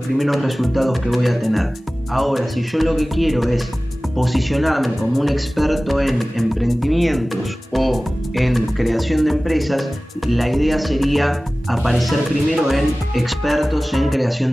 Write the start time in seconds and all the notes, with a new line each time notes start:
0.03 shaker
0.20 shaker
0.32 C#3 E3 B3 D#4, finger snap, cross-stick, shaker
0.51 shaker
0.63 C#3 F#3 G#3 E4, kick, shaker
0.82 shaker
0.94 finger snap, kick, cross-stick, shaker
1.12 finger snap, cross-stick, shaker
1.26 finger snap, cross-stick, shaker
1.44 shaker
1.56 kick, shaker
1.75 shaker
1.87 A1 C3 A3 B3 E4, kick, low conga, shaker
2.06 shaker
2.19 high conga, shaker
2.36 C3 A3 B3 E4, finger snap, cross-stick, shaker
2.49 low conga, shaker
2.67 shaker
2.80 F#1 C3 A3 B3 E4, finger snap, cross-stick, shaker
2.98 high conga, shaker
3.11 E1 C#3 F#3 G#3 E4, kick, low conga, shaker
3.29 high conga, shaker
3.42 F#1, finger snap, kick, cross-stick, high conga, shaker
3.60 finger snap, cross-stick, shaker
3.73 G#1, shaker
3.91 high conga, shaker
4.04 C#2 C#3 E3 B3 D#4, low conga, shaker
4.23 shaker
4.35 C#2 C#3 E3 B3 D#4, kick, low conga, shaker
4.54 shaker
4.66 high conga, shaker
4.83 C#3 E3 B3 D#4, finger snap, cross-stick, shaker
4.97 low conga, shaker
5.15 shaker
5.27 B1 C#3 E3 B3 D#4, finger snap, cross-stick, shaker
5.46 high conga, shaker
5.58 E1 C#3 F#3 G#3 E4, kick, low conga, shaker
5.76 high conga, shaker
5.89 F#1, finger snap, kick, cross-stick, high conga, shaker
6.07 finger snap, cross-stick, shaker
6.20 finger snap, cross-stick, shaker
6.38 high conga, shaker
6.51 G#1, kick, low conga, shaker
6.70 shaker
6.82 A1 C3 A3 B3 E4, kick, low conga, shaker
7.01 shaker
7.13 high conga, shaker
7.31 C3 A3 B3 E4, finger snap, cross-stick, shaker
7.44 low conga, shaker
7.62 shaker
7.75 F#1 C3 A3 B3 E4, finger snap, cross-stick, shaker
7.93 high conga, shaker
8.06 E1 C#3 F#3 G#3 E4, kick, low conga, shaker
8.24 high conga, shaker
8.37 F#1, finger snap, kick, cross-stick, high conga, shaker
8.55 finger snap, cross-stick, shaker
8.68 G#1, shaker
8.86 high conga, shaker
8.99 C#2 C#3 E3 B3 D#4, low conga, shaker
9.18 shaker
9.30 C#2 C#3 E3 B3 D#4, kick, low conga, shaker
9.49 shaker
9.61 high conga, shaker
9.78 C#3 E3 B3 D#4, finger snap, cross-stick, shaker
9.92 low conga, shaker
10.10 shaker
10.22 B1 C#3 E3 B3 D#4, finger snap, cross-stick, shaker
10.41 high conga, shaker
10.53 E1 C#3 F#3 G#3 E4, kick, low conga, shaker
10.71 high conga, shaker
10.84 finger snap, kick, cross-stick, high conga, shaker
11.02 F#1, finger snap, cross-stick, shaker
11.15 E2, high tom, shaker
11.33 high conga, shaker
11.46 E1, mid tom, low conga, shaker
11.64 floor tom, shaker
11.77 E2 B2 E3 G#3 E4, kick, downlifter, low conga, shaker
11.96 shaker
12.08 E4, high conga, shaker
12.26 B2 E3 G#3 E4, finger snap, cross-stick, shaker
12.39 low conga, shaker
12.57 G#4, shaker
12.70 B1 B2 E3 G#3 E4 F#4, finger snap, cross-stick, open hi-hat, shaker
12.88 high conga, shaker
13.01 G#4, kick, low conga, shaker
13.19 high conga, shaker
13.32 G#1 G#4, finger snap, kick, cross-stick, high conga, shaker
13.49 finger snap, cross-stick, shaker
13.63 B1, shaker
13.81 shaker
13.94 C#2 E4, shaker
14.12 shaker